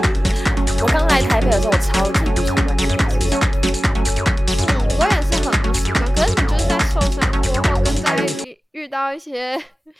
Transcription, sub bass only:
\new Staff \with { instrumentName = "Sub bass" } { \clef bass \time 4/4 \key fis \minor \tempo 4 = 142 r16 fis,,16 fis,,16 r8 fis,,16 fis,,16 r8 fis,,16 fis,,16 r8 fis,,16 fis,,16 r16 | r16 fis,,16 fis,,16 r8 fis,,16 fis,,16 r8 fis,,16 fis,,16 r8 fis,,16 fis,,16 r16 | r16 fis,,16 fis,,16 r8 fis,,16 fis,,16 r8 fis,,16 fis,,16 r8 fis,,16 fis,,16 r16 | r16 fis,,16 fis,,16 r8 fis,,16 fis,,16 r8 fis,,16 fis,,16 r8 fis,,16 fis,,16 r16 |
r16 fis,,16 fis,,16 r8 fis,,16 fis,,16 r8 fis,,16 fis,,16 r4 r16 | }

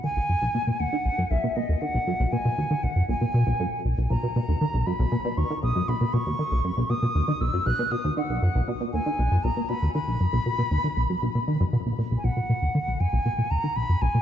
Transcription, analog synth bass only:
\new Staff \with { instrumentName = "Analog synth bass" } { \clef bass \time 4/4 \key b \major \tempo 4 = 118 dis16 b,,16 fis,16 b,,16 b,16 b,16 dis,16 dis16 b,,16 fis,16 b,,16 b,16 b,16 dis,16 dis16 b,,16 | fis,16 b,,16 b,16 b,16 dis,16 dis16 b,,16 fis,16 b,,16 b,16 b,16 b,,16 fis,16 r16 b,,16 b,,16 | b,,16 b,16 b,16 dis,16 dis16 b,,16 fis,16 b,,16 b,16 b,16 dis,16 dis16 b,,16 fis,16 b,,16 b,16 | b,16 dis,16 dis16 b,,16 fis,16 b,,16 b,16 b,16 dis,16 dis16 b,,16 fis,16 b,,16 b,16 b,16 dis,16 |
dis16 b,,16 fis,16 b,,16 b,16 b,16 dis,16 dis16 b,,16 fis,16 b,,16 b,16 b,16 dis,16 dis16 b,,16 | fis,16 b,,16 b,16 b,16 dis,16 dis16 b,,16 fis,16 b,,16 b,16 dis16 fis,16 b,16 b,,16 ais,16 b,,16 | b,,16 b,16 b,16 dis,16 dis16 b,,16 fis,16 b,,16 b,16 b,16 dis,16 dis16 b,,16 fis,16 b,,16 b,16 | }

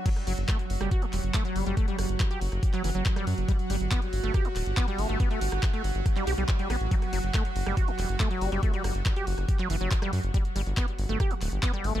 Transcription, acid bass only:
\new Staff \with { instrumentName = "Acid bass" } { \clef bass \time 4/4 \key e \dorian \tempo 4 = 140 fis16 r16 fis16 r16 a16 r8 g16 fis'16 fis16 r8 a16 fis16 g16 g16 | a16 g16 r8. g'16 r8. fis16 e16 fis16 r16 g16 r8 | g16 r16 g16 r16 b16 r8 a16 g'16 g16 r8 b16 g16 a16 a16 | b16 a16 r8. a16 r8. g16 g'16 g16 r16 g16 b16 r16 |
fis16 r16 fis16 r16 a16 r8 g16 fis'16 fis16 r8 a16 fis16 g16 g16 | a16 g16 r8. g'16 r8. fis16 e16 fis16 r16 g16 r8 | g16 r16 g16 r16 b16 r8 a16 g'16 g16 r8 b16 g16 a16 a16 | }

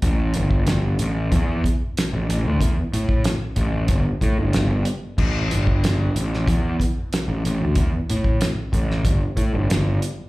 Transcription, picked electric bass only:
\new Staff \with { instrumentName = "Picked electric bass" } { \clef bass \time 4/4 \key c \major \tempo 4 = 93 a,,8 g,,4 a,,8 e,8 r8. a,,16 a,,16 d,16 | e,16 r16 a,8 r8 a,,8 g,,16 r16 a,16 g,,16 g,,8 r8 | a,,8 g,,4 a,,8 e,8 r8. a,,16 a,,16 d,16 | e,16 r16 a,8 r8 a,,8 g,,16 r16 a,16 g,,16 g,,8 r8 | }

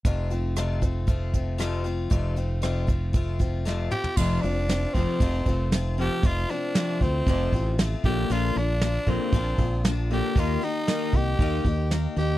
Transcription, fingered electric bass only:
\new Staff \with { instrumentName = "Fingered electric bass" } { \clef bass \time 4/4 \key f \mixolydian \tempo 4 = 116 f,,1 | f,,2.~ f,,8 r8 | f,,8 f,,4 f,,16 r16 f,,8 f,,4. | f,,8 r4 d,8 f,,8 a,,4 bes,,8 |
bes,,8 bes,,4 bes,,16 r16 bes,,8 bes,,4. | ees,8 r4 c,8 ees,8 ees,4 ees,8 | }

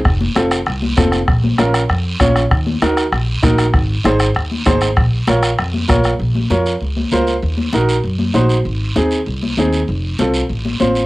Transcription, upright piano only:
\new Staff \with { instrumentName = "Upright piano" } { \time 4/4 \key bes \minor \tempo 4 = 195 r4 <c' f' a'>8 r4. <c' f' a'>8 r8 | r4 <des' f' bes'>8 r4. <des' f' des''>8 r8 | r4 <ees' ges' bes'>8 r4. <ees' ges' bes'>8 r8 | r4 <ees' aes' c''>8 r4. <ees' aes' c''>8 r8 |
r4 <f' bes' des''>8 r4. <f' bes' des''>8 r8 | r4 <f' bes' des''>8 r4. <f' bes' c''>8 r8 | r4 <ees' ges' bes'>8 r4. <ees' ges' c''>8 r8 | r4 <c' ees' aes'>8 r4. <c' ees' aes'>8 r8 |
r4 <c' f' a'>8 r4. <c' f' c''>8 r8 | }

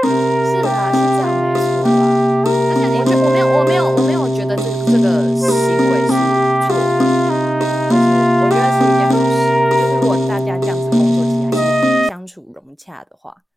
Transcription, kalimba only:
\new Staff \with { instrumentName = "Kalimba" } { \time 5/4 \key c \minor \tempo 4 = 99 c'4 g'8 c'4 g'8 bes4 g'8 c'8 | c'4 g'8 c'4 g'8 bes4 g'8 c'8 | c'4 g'8 c'4 g'8 bes4 g'8 c'8 | c'4 g'8 c'4 g'8 bes4 g'8 c'8 | }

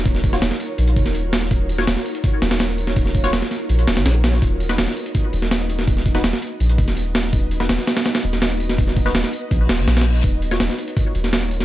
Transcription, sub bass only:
\new Staff \with { instrumentName = "Sub bass" } { \clef bass \time 4/4 \key ees \minor \tempo 4 = 165 ees,,4 ees,,16 r8. bes,,8 ees,,4. | ees,,4 ees,,16 r4 r16 ees,,4. | ees,,4 ees,,16 r8. bes,,8 ees,,16 aes,,16 bes,,4 | dis,,4 dis,,16 r4 r16 dis,,4. |
dis,,4 dis,,16 r8. bes,,8 dis,,4. | dis,,4 dis,,16 r4 r16 dis,,4. | dis,,4 dis,,16 r8. bes,,8 dis,,16 aes,,16 bes,,4 | r4 ees,,16 r4 r16 ees,,4. | }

